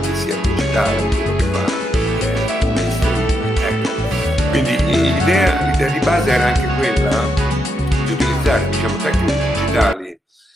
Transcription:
Already playing: F#1 F#3 A3 C#4 E4 G#4
0.02 A3 E4 G#4 C#5, closed hi-hat, muted conga, low conga
0.17 closed hi-hat, high conga
0.31 A3 E4 G#4 C#5, closed hi-hat
0.44 F#2 F#3 A3 C#4 E4 G4 G#4 C#5, kick, closed hi-hat, high conga
0.52 G#4
0.58 C#2 C#5, muted clean electric guitar stroke, snare
0.72 A3 E4 G#4 C#5, snare
0.85 F#1 A3 C#4 E4 G#4 A4 C#5, closed hi-hat, muted conga, high conga
0.98 F#3 A3 C#4 E4 G#4, muted clean electric guitar stroke, closed hi-hat, low conga
1.12 A3 E4 G#4 C#5, kick, closed hi-hat, muted conga, high conga
1.26 F#1, muted clean electric guitar stroke, closed hi-hat
1.39 F#2 B4, muted clean electric guitar stroke, kick, snare, closed hi-hat, muted conga, high conga
1.53 A3 E4 G#4 C#5, snare, closed hi-hat
1.67 C#4 E4 A4, muted clean electric guitar stroke, snare, muted conga
1.81 muted clean electric guitar stroke, closed hi-hat, high conga
1.93 A1 G3 A3 B3 C#4 E4 G4 A4 C#5, kick, open hi-hat, low conga
2.07 B3 E4 G4 C#5, closed hi-hat
2.21 A1 C#5, muted clean electric guitar stroke, closed hi-hat, low conga
2.35 B3 E4 G4 C#5, snare, high conga
2.48 B3 E4 G4 C#5 E5, closed hi-hat, muted conga
2.61 A2 G3 B3 C#4 E4 A4, muted clean electric guitar stroke, kick, closed hi-hat, high conga
2.75 A1, snare, muted conga
2.89 muted clean electric guitar stroke, snare, closed hi-hat
3.02 B1 B3 E4 G4 A4 B4 C#5, kick, closed hi-hat, muted conga, high conga
3.15 G3 B3 C#4 E4 A4, muted clean electric guitar stroke, closed hi-hat, low conga
3.29 muted clean electric guitar stroke, kick, closed hi-hat, muted conga, high conga
3.43 A2, muted clean electric guitar stroke
3.56 B3 E4 G4 C#5, kick, snare, closed hi-hat, high conga
3.70 A2, muted clean electric guitar stroke, closed hi-hat
3.84 E4 G4 B4, muted clean electric guitar stroke, snare, muted conga
3.98 A1, muted clean electric guitar stroke, closed hi-hat, high conga
4.05 D5
4.10 B1 B3 E4 G4 C#5, open hi-hat, muted conga, low conga
4.24 D#2, muted clean electric guitar stroke, closed hi-hat
4.38 D2 D3 F#3 A3 C#4 D4 F#4 A4 C#5 D5, kick, closed hi-hat, muted conga, low conga
4.53 snare, high conga
4.65 C#4 F#4 A4 C#5, closed hi-hat, muted conga
4.79 D3 F#3 A3 C#4 D4 F#4 G#4 A4 C#5, kick, closed hi-hat, high conga
4.87 A4
4.93 E2 E5, muted clean electric guitar stroke, snare
5.06 C#4 F#4 A4 C#5
5.19 F#2 C#4 D4 F#4 A4 C#5 F#5, closed hi-hat, muted conga, high conga
5.33 F#3 A3 C#4 D4 A4, muted clean electric guitar stroke, closed hi-hat, low conga
5.47 C#4 F#4 A4 C#5, kick, closed hi-hat
5.61 D2, muted clean electric guitar stroke, closed hi-hat
5.74 D3, muted clean electric guitar stroke, kick, snare, closed hi-hat, muted conga, high conga
5.88 C#4 F#4 A4 C#5, closed hi-hat
6.01 G#1 F#3 G#3 C4 D#4 F#4 G#4 C5, muted clean electric guitar stroke, snare, muted conga
6.15 muted clean electric guitar stroke, closed hi-hat, high conga
6.28 D2 G#3 D#4 F#4 C5 F#5, open hi-hat, muted conga, low conga
6.42 G#3 D#4 F#4 C5, closed hi-hat
6.55 C#2 C#3 F#3 G#3 B3 C#4 G#4, muted clean electric guitar stroke, kick, closed hi-hat, muted conga, low conga
6.70 B3 F#4 G#4 C#5, high conga
6.83 B3 F#4 G#4 C#5, closed hi-hat, muted conga
6.96 C#3 F#3 G#3 B3 C#4 G#4, muted clean electric guitar stroke, kick, closed hi-hat, high conga
7.10 D2, snare, muted conga
7.24 muted clean electric guitar stroke, closed hi-hat
7.37 C#2 B3 F#4 G#4 B4 C#5, kick, closed hi-hat, muted conga, high conga
7.50 F#3 G#3 B3 C#4 G#4, muted clean electric guitar stroke, closed hi-hat, low conga
7.64 muted clean electric guitar stroke, closed hi-hat, high conga
7.78 C#2, muted clean electric guitar stroke, closed hi-hat
7.91 C#3 B3 F#4 G#4 C#5, kick, snare, closed hi-hat, muted conga, high conga
8.05 muted clean electric guitar stroke, snare, closed hi-hat
8.18 C#2 E4 G#4 B4, muted clean electric guitar stroke, snare
8.32 muted clean electric guitar stroke, closed hi-hat, high conga
8.45 F#1 F#3 A3 C#4 E4 G#4 C#5 G#5, kick, open hi-hat, muted conga, low conga
8.59 muted clean electric guitar stroke, closed hi-hat
8.72 A3 E4 G#4 C#5, closed hi-hat, muted conga, low conga
8.87 snare, high conga
9.00 A3 E4 G#4 C#5, closed hi-hat, muted conga
9.13 F#2 F#3 A3 C#4 E4 G#4 C#5, kick, closed hi-hat, high conga
9.27 C#2 D5, muted clean electric guitar stroke, snare, muted conga
9.40 A3 E4 G#4 C#5, closed hi-hat
9.54 F#1 A3 C#4 E4 G#4 A4 C#5, closed hi-hat, muted conga, high conga
9.67 F#3 G#3 C#4 E4 A4 G#5, muted clean electric guitar stroke, closed hi-hat, low conga
9.74 A3
9.81 A3 E4 G#4 C#5, kick, closed hi-hat, muted conga, high conga

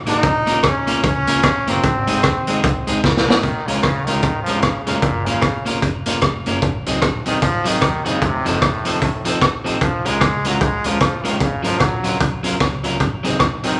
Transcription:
0.06 G#1 A#3 D#4 F#4 A#4, closed hi-hat
0.23 A#1, kick, closed hi-hat
0.47 A#3 C#4 F4 A#4, closed hi-hat
0.63 F2 C#4, kick, cross-stick, closed hi-hat
0.87 A#3 C#4 F4 A#4, closed hi-hat
1.03 C#2 C#4, kick, closed hi-hat
1.27 A#3 C#4 F4 A#4, closed hi-hat
1.43 kick, cross-stick, closed hi-hat
1.67 F#1 A#3 C4 C#4 F4 A#4, closed hi-hat
1.83 G#1, kick, closed hi-hat
2.07 G#3 C4 D#4 G#4, closed hi-hat
2.23 D#2, kick, cross-stick, closed hi-hat
2.47 G#3 C4 D#4 G#4, closed hi-hat
2.63 C2, kick, closed hi-hat
2.87 G#3 C4 D#4 G#4, closed hi-hat
3.04 C#2, kick, snare
3.17 snare
3.28 G#1 G#3 C4 D#4 G#4, snare
3.42 A#1 D#3, kick, closed hi-hat
3.67 C2 C#3 G#3 C#4 F4 A#4, closed hi-hat
3.81 C#2 C#3, kick, cross-stick, closed hi-hat
4.05 D#3 G#3 C#4 F4, closed hi-hat
4.09 A#4
4.22 G#1, kick, closed hi-hat
4.43 F3 G#3, closed hi-hat
4.48 C#4 F4 A#4
4.60 A#1 C#3, kick, cross-stick, closed hi-hat
4.85 F1 C#3 G#3 C#4 F4 A#4, closed hi-hat
5.00 F#1 A#2, kick, closed hi-hat
5.25 G#1 C#3 A#3 C#4 F4 A#4, closed hi-hat
5.42 A#1, kick, cross-stick, closed hi-hat
5.65 A#3 C#4 F4 A#4, closed hi-hat
5.82 F#1, kick, closed hi-hat
6.06 A#3 C#4 F4 A#4, closed hi-hat
6.21 F1, kick, cross-stick, closed hi-hat
6.46 F#1 A#3 C#4 F4 A#4, closed hi-hat
6.62 G#1, kick, closed hi-hat
6.86 C2 F#3 C4 D#4 G#4, closed hi-hat
7.02 A#1, kick, cross-stick, closed hi-hat
7.26 D#3 F#3 C4 D#4 G#4, closed hi-hat
7.42 G#1 F3, kick, closed hi-hat
7.64 D#3 F#3 C4 D#4 G#4, closed hi-hat
7.81 D#2, kick, cross-stick, closed hi-hat
8.05 F#1 C#3 F#3 C4 D#4 G#4, closed hi-hat
8.21 F1 C3, kick, closed hi-hat
8.45 F#1 A2 F3 C4 D#4 A4, closed hi-hat
8.62 F1, kick, cross-stick, closed hi-hat
8.85 F3 C4 D#4 A4, closed hi-hat
9.02 A1, kick, closed hi-hat
9.25 F3 C4 D#4 A4, closed hi-hat
9.41 C2, kick, cross-stick, closed hi-hat
9.64 A1 F3 C4 D#4 A4, closed hi-hat
9.81 A#1 F3, kick, closed hi-hat
10.05 C2 G#3 C#4 F4 A#4, closed hi-hat
10.21 C#2, kick, cross-stick, closed hi-hat
10.44 F#3 G#3 C#4 F4 A#4, closed hi-hat
10.61 C2 G#3, kick, closed hi-hat
10.84 F3 G#3 C#4 F4 A#4, closed hi-hat
11.00 A#1 F3, kick, cross-stick, closed hi-hat
11.24 D#3 G#3 C#4 F4 A#4, closed hi-hat
11.40 F#1 C#3, kick, closed hi-hat
11.63 G#1 F3 F#3 C#4 F4 A#4, closed hi-hat
11.80 A#1 F#3, kick, cross-stick, closed hi-hat
12.04 F#3 C#4 F4 A#4, closed hi-hat
12.20 C2, kick, closed hi-hat
12.43 F#3 C#4 F4 A#4, closed hi-hat
12.60 C#2, kick, cross-stick, closed hi-hat
12.84 F#3 C#4 F4 A#4, closed hi-hat
13.00 G#1, kick, closed hi-hat
13.23 C2 F#3 C4 D#4 G#4, closed hi-hat
13.39 A#1, kick, cross-stick, closed hi-hat
13.63 D#3 F#3 C4 D#4 G#4, closed hi-hat

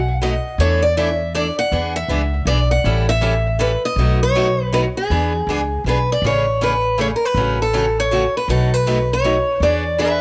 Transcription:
Already playing: B1 F#5
0.22 B2 F#3 A3 D#4 F#4 D#5
0.58 E2 E3 A3 D4 E4 A4 C#5
0.82 D5
0.97 E3 A3 D4 E4 A4 E5
1.34 E3 A3 D4 E4 A4 D5
1.59 F#5
1.72 E2 E3 B3 D4 G#4
1.96 E5
2.08 C#2 E3 B3 D4 G#4
2.45 B1 E3 B3 D4 G#4 D5
2.71 F#5
2.84 A1 E3 G3 C#4 E4 A4
3.09 E5
3.21 E3 G3 C#4 E4 A4
3.59 E3 G3 C#4 E4 A4 B4
3.85 D#5
3.96 B1 B2 F#3 A3 D#4 F#4
4.23 C#5
4.35 B2 F#3 A3 D#4 F#4
4.72 B2 F#3 A3 D#4 F#4 B4
4.97 G#4
5.10 E2 E3 B3 D4 G#4
5.47 C#2 E3 B3 D4 G#4
5.84 B1 E3 B3 D4 G#4
5.89 B4
6.12 D5
6.22 A1 C#3 E3 A3 C#4 G#4
6.26 C#5
6.61 C#3 E3 A3 C#4 G#4 B4
6.98 C#3 E3 A3 C#4 G#4 C#5
7.16 A#4
7.25 B4
7.34 A1 C#3 F#3 A3 C#4 F#4
7.62 A4
7.73 C#3 F#3 A3 C#4 F#4
8.00 C#5
8.11 C#3 F#3 A3 C#4 F#4
8.37 B4
8.48 B1 B2 F#3 A3 D#4 F#4 A4
8.74 B4
8.86 B2 F#3 A3 D#4 F#4
9.13 C#5
9.24 B2 F#3 A3 D#4 F#4
9.60 E2 E3 B3 D4 G#4 D5
9.98 E3 B3 D4 G#4 B4 E5

